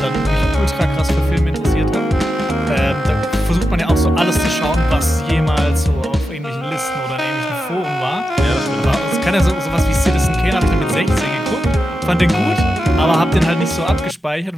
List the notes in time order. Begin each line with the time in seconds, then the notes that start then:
Already playing: C#3 D#3 G#3 C4 G#4
0.15 G#1 A#3, snare
0.25 G#1 D#4, muted clean electric guitar stroke, closed hi-hat
0.43 C#4, kick, closed hi-hat
0.53 C#2 C#4, closed hi-hat
0.81 C#3 D#4, kick, closed hi-hat
0.99 kick, closed hi-hat
1.08 C#2 D#3 G#3 C#4 G#4, snare, clap, closed hi-hat
1.27 muted clean electric guitar stroke
1.37 C#2, kick, closed hi-hat
1.54 A#3, closed hi-hat
1.64 G#1 D#3 G#3 C4 F#4, kick, closed hi-hat
1.83 muted clean electric guitar stroke
1.93 A#3, closed hi-hat
2.11 F#1 C4, kick, closed hi-hat
2.21 muted clean electric guitar stroke, snare, clap, closed hi-hat
2.39 D#2, snare
2.49 D#2 A#3 C4, closed hi-hat
2.67 A#3, closed hi-hat
2.77 F#2 G#3 C4, kick, closed hi-hat
2.95 muted clean electric guitar stroke
3.05 G#2, kick, closed hi-hat
3.23 C4, closed hi-hat
3.33 G#1, muted clean electric guitar stroke, snare, clap, closed hi-hat
3.61 G#1 A#3, closed hi-hat
3.79 G#3, closed hi-hat
3.88 D#2 D#3 A#3 C#4 D#4 F#4, kick, closed hi-hat
4.18 D#4, muted clean electric guitar stroke, closed hi-hat
4.35 C#2 G#3 D#4, kick, closed hi-hat
4.45 snare, clap, closed hi-hat
4.63 A#1 A#3, snare
4.73 A#1 C4, muted clean electric guitar stroke, closed hi-hat
4.91 C#4, kick, closed hi-hat
5.01 D#2 A#3, closed hi-hat
5.29 D#3 D#4, kick, closed hi-hat
5.47 kick, closed hi-hat
5.58 D#2 C#4, snare, clap, closed hi-hat
5.76 muted clean electric guitar stroke
5.86 D#2, kick, closed hi-hat
6.04 A#3, closed hi-hat
6.14 kick, snare
6.44 A#3
6.62 C4
6.71 C4
7.18 D#4
7.84 F#4
8.30 F4
8.37 C#2 D#3 G#3 C#4 G#4, kick, closed hi-hat, crash
8.58 D#4
8.66 C#3 C#4, muted clean electric guitar stroke, closed hi-hat
8.84 C#3 G#3 D#4, kick, closed hi-hat
8.94 C#4, snare, clap, closed hi-hat
9.12 A#3
9.22 C#2, muted clean electric guitar stroke, open hi-hat
9.40 C#2 C4 C#4, kick, closed hi-hat
9.50 C#4, closed hi-hat
9.69 G#1
9.78 G#1 D#4, kick, closed hi-hat
9.96 kick, closed hi-hat
10.06 C#2 C#4 F#4, snare, clap, closed hi-hat
10.24 muted clean electric guitar stroke, kick
10.34 A#1, closed hi-hat
10.52 A#3 F4, closed hi-hat
10.61 G#1 D#3 G#3 C4 F#4, kick, closed hi-hat
10.80 D#4, muted clean electric guitar stroke
10.89 G#2 A#3 C#4, closed hi-hat
11.08 G#2 C4, kick, closed hi-hat
11.17 D#4, muted clean electric guitar stroke, snare, clap, closed hi-hat
11.46 G#1 C4, open hi-hat
11.64 G#1 A#3 C#4, kick, closed hi-hat
11.74 G#3 C4, kick, closed hi-hat
11.92 D#2, muted clean electric guitar stroke
12.02 D#2, closed hi-hat
12.20 C4, kick, closed hi-hat
12.30 G#2 F#4, muted clean electric guitar stroke, snare, clap, closed hi-hat
12.58 F#2 A#3, kick, closed hi-hat
12.76 G#3 F4, closed hi-hat
12.85 D#2 D#3 A#3 C#4 D#4 F#4, kick, closed hi-hat
13.06 D#4
13.14 D#3 C#4, muted clean electric guitar stroke, closed hi-hat
13.32 D#3 G#3 D#4, kick, closed hi-hat
13.42 C#4, snare, clap, closed hi-hat
13.61 A#3
13.70 D#2, muted clean electric guitar stroke, open hi-hat
13.88 D#2 C4 C#4, kick, closed hi-hat
13.98 C#4, closed hi-hat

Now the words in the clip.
dann mich ultra krass für Filme interessiert habe, ähm, da versucht man ja auch so alles zu schauen, was jemals so auf irgendwelchen Listen oder in irgendwelchen Foren war. Ja, das stimmt. Da war es kann ja so, sowas wie Citizen Kane, habe ich dann mit 16 geguckt, fand den gut, Oh. aber habe den halt nicht so abgespeichert,